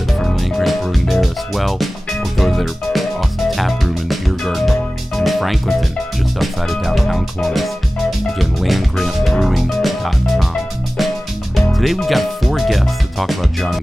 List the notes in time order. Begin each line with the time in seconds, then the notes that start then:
0.08 E1 G#4 B4 D#5, kick, closed hi-hat
0.24 closed hi-hat
0.36 muted clean electric guitar stroke, closed hi-hat
0.51 G#1 G#4 B4 D#5, closed hi-hat
0.64 G#4 B4 D#5, snare
0.82 closed hi-hat
0.93 B1, muted clean electric guitar stroke, kick, snare, closed hi-hat
1.07 G#4 B4 E5, closed hi-hat
1.22 muted clean electric guitar stroke, kick, closed hi-hat
1.37 G#4 B4 E5, muted upright bass stroke, closed hi-hat
1.50 B1, muted clean electric guitar stroke, closed hi-hat
1.66 muted clean electric guitar stroke, closed hi-hat
1.81 snare
1.95 muted clean electric guitar stroke, closed hi-hat
2.08 G#1 G#4 B4 D#5, closed hi-hat
2.24 D#1, muted clean electric guitar stroke, snare, closed hi-hat
2.37 E1 G#4 B4 D#5, kick, closed hi-hat
2.53 closed hi-hat
2.66 muted clean electric guitar stroke, closed hi-hat
2.82 G#4 B4 D#5, muted upright bass stroke, closed hi-hat
2.95 G#4 B4 D#5, snare
3.10 closed hi-hat
3.23 E1, muted clean electric guitar stroke, kick, closed hi-hat
3.39 G#4 B4 E5, closed hi-hat
3.53 B1, muted clean electric guitar stroke, closed hi-hat
3.68 G#4 B4 E5, closed hi-hat
3.81 E2, muted clean electric guitar stroke, kick, closed hi-hat
3.97 muted clean electric guitar stroke, closed hi-hat
4.10 muted clean electric guitar stroke, snare
4.25 E2, muted clean electric guitar stroke, kick, closed hi-hat
4.39 G#4 B4 D#5, closed hi-hat
4.55 D#1 G#4 B4 D#5, snare, closed hi-hat
4.68 E1 G#4 B4 D#5, kick, closed hi-hat
4.96 muted clean electric guitar stroke, closed hi-hat
5.11 G#1 G#4 B4 D#5, closed hi-hat
5.25 G#4 B4 D#5, snare
5.53 B1, muted clean electric guitar stroke, kick, snare, closed hi-hat
5.68 G#4 B4 E5, closed hi-hat
5.82 muted clean electric guitar stroke, kick, closed hi-hat
5.96 G#4 B4 E5, muted upright bass stroke, closed hi-hat
6.11 B1, muted clean electric guitar stroke, closed hi-hat
6.25 muted clean electric guitar stroke, closed hi-hat
6.38 muted clean electric guitar stroke, snare
6.54 muted clean electric guitar stroke, closed hi-hat
6.65 G#4 B4 D#5, closed hi-hat
6.70 G#1
6.82 D#1 G#4 B4 D#5, closed hi-hat
6.95 E1 G#4 B4 D#5, kick, closed hi-hat
7.13 closed hi-hat
7.24 muted clean electric guitar stroke
7.28 closed hi-hat
7.38 G#4 B4 D#5, muted upright bass stroke
7.43 closed hi-hat
7.51 G#4 B4 D#5
7.56 snare
7.71 closed hi-hat
7.81 E1, muted clean electric guitar stroke, kick, closed hi-hat
7.96 G#4 B4 E5, closed hi-hat
8.10 G#1, muted clean electric guitar stroke, closed hi-hat
8.26 G#4 B4 E5, closed hi-hat
8.39 B1, muted clean electric guitar stroke, kick, closed hi-hat
8.55 B1, muted clean electric guitar stroke, closed hi-hat
8.67 muted clean electric guitar stroke, snare
8.82 E2, muted clean electric guitar stroke, kick, closed hi-hat
8.96 G#4 B4 D#5, open hi-hat
9.11 D#1 G#4 B4 D#5, snare, closed hi-hat
9.24 E1 G#4 B4 D#5, kick, closed hi-hat
9.42 closed hi-hat
9.55 muted clean electric guitar stroke, closed hi-hat
9.69 G#1 G#4 B4 D#5, closed hi-hat
9.83 G#4 B4 D#5, snare
10.00 closed hi-hat
10.11 B1, muted clean electric guitar stroke, kick, snare, closed hi-hat
10.26 G#4 B4 E5, closed hi-hat
10.40 muted clean electric guitar stroke, kick, closed hi-hat
10.55 G#4 B4 E5, muted upright bass stroke, closed hi-hat
10.70 B1, muted clean electric guitar stroke, closed hi-hat
10.84 muted clean electric guitar stroke, closed hi-hat
10.97 G#4 B4 D#5, snare
11.15 closed hi-hat
11.24 G#1, muted clean electric guitar stroke, closed hi-hat
11.42 D#1, muted clean electric guitar stroke, closed hi-hat
11.55 E1 G#4 B4 D#5, kick, closed hi-hat
11.85 muted clean electric guitar stroke, closed hi-hat
11.99 G#4 B4 D#5, muted upright bass stroke, closed hi-hat
12.13 G#4 B4 D#5, snare
12.30 closed hi-hat
12.43 E1, muted clean electric guitar stroke, kick, closed hi-hat
12.57 G#4 B4 E5, closed hi-hat
12.71 B1, muted clean electric guitar stroke, closed hi-hat
12.87 G#4 B4 E5, closed hi-hat
13.00 E2, muted clean electric guitar stroke, kick, closed hi-hat
13.16 muted clean electric guitar stroke, closed hi-hat
13.28 muted clean electric guitar stroke, snare
13.43 E2, muted clean electric guitar stroke, kick
13.57 G#4 B4 D#5, closed hi-hat
13.72 D#1 G#4 B4 D#5, snare, closed hi-hat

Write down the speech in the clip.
at from Land Grant Brewing there as well, or go to their awesome tap room and beer garden in Franklinton, just outside of downtown Columbus. Again, landgrantbrewing.com. Today we got four guests to talk about John